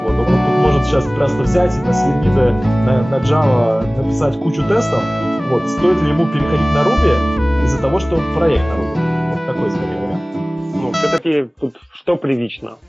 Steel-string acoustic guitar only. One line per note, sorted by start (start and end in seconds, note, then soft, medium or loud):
0.08 0.26 A3 soft
0.08 0.27 D4 soft
0.08 0.26 F#4 medium
0.27 0.66 B2 medium
0.27 0.65 F#3 medium
0.27 0.66 A3 medium
0.27 0.67 D4 medium
0.27 0.67 F#4 loud
0.66 0.88 F#3 medium
0.66 0.88 A3 medium
0.66 0.87 D4 medium
0.87 1.28 A3 soft
0.87 1.27 D4 medium
0.87 1.26 F#4 medium
1.27 1.44 A3 soft
1.27 1.45 D4 medium
1.27 1.45 F#4 soft
1.44 1.84 F#3 medium
1.44 1.84 A3 medium
1.44 1.84 D4 medium
1.44 1.85 F#4 medium
1.84 2.06 B2 medium
1.84 2.06 F#3 medium
1.84 2.06 A3 medium
1.84 2.06 D4 medium
1.84 2.04 F#4 medium
2.05 2.23 A3 soft
2.05 2.24 D4 medium
2.05 2.23 F#4 medium
2.23 2.45 F#3 medium
2.23 2.45 A3 medium
2.23 2.46 D4 medium
2.23 2.44 F#4 medium
2.46 2.62 A3 soft
2.46 2.64 D4 soft
2.46 2.63 F#4 medium
2.63 3.02 A2 medium
2.63 3.01 E3 medium
2.63 3.02 A3 medium
2.63 3.03 C#4 medium
2.63 3.03 E4 medium
3.02 3.24 E3 medium
3.02 3.24 A3 soft
3.02 3.25 C#4 medium
3.02 3.23 E4 medium
3.24 3.41 A3 soft
3.24 3.42 C#4 soft
3.24 3.42 E4 medium
3.42 3.81 A2 medium
3.42 3.79 E3 medium
3.42 3.80 A3 medium
3.42 3.81 C#4 medium
3.42 3.82 E4 loud
3.80 4.02 E3 medium
3.80 4.03 A3 medium
3.80 4.03 C#4 medium
3.80 4.01 E4 medium
4.02 4.43 A3 soft
4.02 4.42 C#4 medium
4.02 4.40 E4 medium
4.41 4.60 A3 soft
4.41 4.60 C#4 soft
4.41 4.59 E4 medium
4.60 4.98 E3 medium
4.60 4.98 A3 medium
4.60 4.99 C#4 medium
4.60 4.99 E4 medium
4.98 5.21 A2 medium
4.98 5.21 E3 medium
4.98 5.21 A3 medium
4.98 5.21 C#4 medium
4.98 5.19 E4 medium
5.20 5.38 A3 soft
5.20 5.38 C#4 soft
5.20 5.39 E4 medium
5.38 5.60 E3 medium
5.38 5.61 A3 medium
5.38 5.61 C#4 medium
5.38 5.59 E4 medium
5.60 5.78 A3 soft
5.60 5.79 C#4 soft
5.60 5.78 E4 soft
5.78 6.16 D3 medium
5.78 6.17 A3 medium
5.78 6.18 D4 medium
5.78 6.19 E4 medium
6.17 6.39 D3 medium
6.17 6.40 A3 medium
6.17 6.39 D4 medium
6.17 6.38 E4 medium
6.39 6.56 A3 medium
6.39 6.57 D4 medium
6.39 6.57 E4 medium
6.56 6.94 D3 medium
6.56 6.96 A3 medium
6.56 6.97 D4 medium
6.56 6.97 E4 medium
6.96 7.18 D3 medium
6.96 7.19 A3 medium
6.96 7.18 D4 medium
6.96 7.17 E4 medium
7.18 7.59 A3 soft
7.18 7.59 D4 medium
7.18 7.57 E4 medium
7.58 7.75 A3 soft
7.58 7.76 D4 medium
7.58 7.76 E4 medium
7.76 8.15 A3 medium
7.76 8.16 D4 medium
7.76 8.16 E4 medium
8.15 8.37 D3 medium
8.15 8.37 A3 medium
8.15 8.36 D4 medium
8.15 8.34 E4 loud
8.36 8.53 A3 soft
8.36 8.54 D4 medium
8.36 8.54 E4 medium
8.53 8.76 D3 medium
8.53 8.77 A3 medium
8.53 8.76 D4 medium
8.53 8.74 E4 medium
8.75 8.95 A3 soft
8.75 8.95 D4 soft
8.75 8.94 E4 soft
8.94 9.34 E2 medium
8.94 9.34 B2 medium
8.94 9.32 E3 medium
8.94 9.32 G3 medium
8.94 9.34 D4 medium
8.94 9.34 E4 medium
9.33 9.55 E3 medium
9.33 9.56 G3 medium
9.33 9.55 D4 medium
9.33 9.54 E4 medium
9.55 9.73 E3 soft
9.55 9.73 G3 medium
9.55 9.74 D4 medium
9.55 9.73 E4 medium
9.74 10.13 E2 medium
9.74 10.13 B2 medium
9.74 10.11 E3 medium
9.74 10.12 G3 medium
9.74 10.13 D4 medium
9.74 10.14 E4 medium
10.12 10.34 E3 medium
10.12 10.35 G3 medium
10.12 10.34 D4 medium
10.12 10.33 E4 medium
10.34 10.75 E3 medium
10.34 10.74 G3 soft
10.34 10.73 D4 medium
10.34 10.72 E4 medium
10.73 10.91 E3 medium
10.73 10.92 G3 medium
10.73 10.92 D4 medium
10.73 10.92 E4 medium
10.92 11.18 E3 medium
10.92 11.18 G3 medium
10.92 11.18 D4 medium
10.92 11.18 E4 medium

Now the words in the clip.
Вот. Он тут может сейчас просто взять и на Selenium, на, на Java написать кучу тестов. Вот. Стоит ли ему переходить на Ruby из-за того, что проект на Ruby? Вот такой скорее вариант. Ну, все-таки тут что привично?